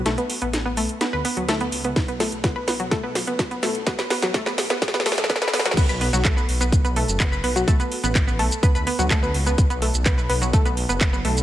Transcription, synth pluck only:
X:1
M:4/4
L:1/16
Q:1/4=126
K:Bm
V:1 name="Synth pluck"
A, B, z B, z B, A, z B, B B, F, A, B, z B, | z B, A, z B, B B, F, A, B, z B, z B, A, z | B, B B, F, A, B, z B, z B, A, z B, B B, F, | [B,B] [Bb] [B,B] [F,F] [A,A] [B,B] z [B,B] z [B,B] [A,A] z [B,B] [Bb] [B,B] [F,F] |
[A,A] [B,B] z [B,B] z [B,B] [A,A] z [B,B] [Bb] [B,B] [F,F] [A,A] [B,B] z [B,B] | z [B,B] [A,A] z [B,B] [Bb] [B,B] [F,F] [A,A] [B,B] z [B,B] z [B,B] [A,A] z |]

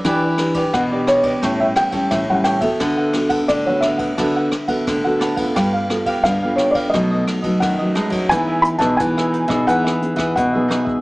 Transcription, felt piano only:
X:1
M:4/4
L:1/16
Q:1/4=87
K:Dlyd
V:1 name="Felt piano"
z4 f2 c3 e =g2 e f g e- | e4 d c e8 z2 | z4 =f2 c d ^d4 ^f4 | [K:E] g2 b a g4 f4 f4 |]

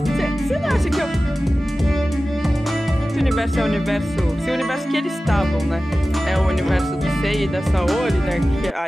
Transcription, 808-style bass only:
X:1
M:4/4
L:1/16
Q:1/4=138
K:Dm
V:1 name="808-style bass" clef=bass
G,,,4 G,,2 D,,2 z2 G,,,2 B,,, G,,, F,,,2 | D,,3 ^C,,3 A,,4 A,,3 F,,2 C,, | A,,,4 A,, A,,, A,,,2 z8 | D,,6 D,,2 ^C,, D,, D,,2 D, D,3 |
G,,,4 G,,2 D,,2 z2 G,,,2 B,,, G,,, F,,,2 |]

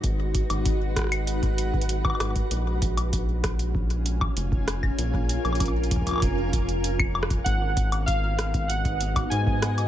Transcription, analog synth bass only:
X:1
M:4/4
L:1/16
Q:1/4=97
K:G#dor
V:1 name="Analog synth bass" clef=bass
G,,,3 G,,,8- G,,,3 G,,, z | A,,,12 E,,,4 | A,,,3 A,,,4- A,,, E,,,8 | G,,,12 G,,4 |]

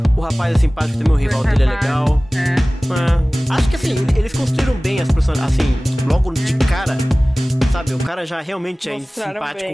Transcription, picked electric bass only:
X:1
M:4/4
L:1/16
Q:"Swing 16ths" 1/4=119
K:Bb
V:1 name="Picked electric bass" clef=bass
B,,, z B,, B,, B,,, z B,, B,, B,,, z B,, B,, B,,, z C, C, | C,, z C, C, C,, z C, C, C,, z C, C, C,, z C, C, | C,, z C, C, C,, z C, C, C,, z C, C, C,, z C, C, | C,, z C, C, C,, z C, C, C,, z C, C, C,, z C, C, |]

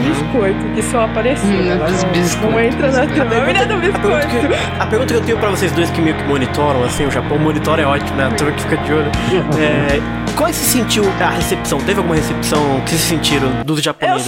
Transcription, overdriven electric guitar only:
X:1
M:6/8
L:1/8
Q:3/8=53
K:Bbdor
V:1 name="Overdriven electric guitar"
B,, E, B, F B, F | B,, E, B, F B, F | F,, E, A, F A, F | F,, E, A, F A, F |
B,, E, B, F B, F | B,, E, B, F B, F |]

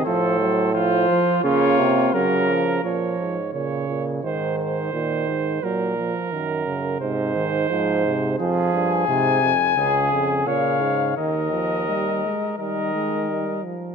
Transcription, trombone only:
X:1
M:4/4
L:1/8
Q:1/4=86
K:Bbm
V:1 name="Trombone" clef=bass
F, G, F,2 B,2 G, F, | F,2 D,2 E,2 E,2 | G, F, E, D, C, E, F, C, | [K:Ebmix] F,2 C, z D,2 D,2 |
E, F, G, A, G, A, G, F, |]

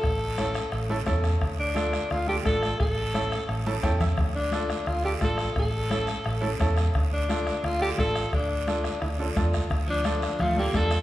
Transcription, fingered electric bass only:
X:1
M:4/4
L:1/8
Q:1/4=174
K:Dm
V:1 name="Fingered electric bass" clef=bass
A,,,4 A,,,2 E,,2 | D,,4 D,,2 A,,,2 | A,,,4 A,,,2 E,,2 | D,,4 D,,2 A,,,2 |
A,,,4 A,,,2 E,,2 | D,,4 D,,2 A,,,2 | D,,4 D,,2 E,, D,, | D,,4 D,,2 E,,2 |]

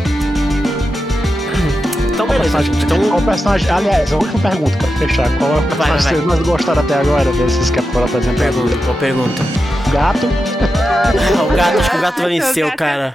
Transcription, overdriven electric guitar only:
X:1
M:4/4
L:1/16
Q:1/4=101
K:Gdor
V:1 name="Overdriven electric guitar" clef=bass
G, G, G, G, D B, G, B, G, G, G, G, D B, G, B, | G, G, G, G, D B, G, B, G, G, G, G, D B, G, B, | C C C C G E C E C C C C G E C E | F, F, F, F, C A, F, A, D, D, D, D, z4 |
[K:Gm] G, G G, G, D D G, G, G, G G, G, D D G, G, |]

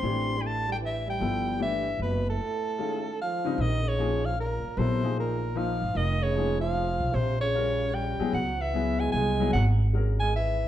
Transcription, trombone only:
X:1
M:3/4
L:1/16
Q:"Swing" 1/4=151
K:Ddor
V:1 name="Trombone" clef=bass
C3- C/2 G,/2 A,2 G,2 E,2 G,2- | G,4 E,4 B,,2 A,,2- | A,,8 F,4 | [K:Dblyd] E,2 D,4 F,2 B,,4 |
C,4 B,,4 F,4 | E,2 D,4 F,6 | C,2 D,6 G,4 | _G,2 _F,4 A,2 A,4 |
_G,2 z4 A,2 _F,4 |]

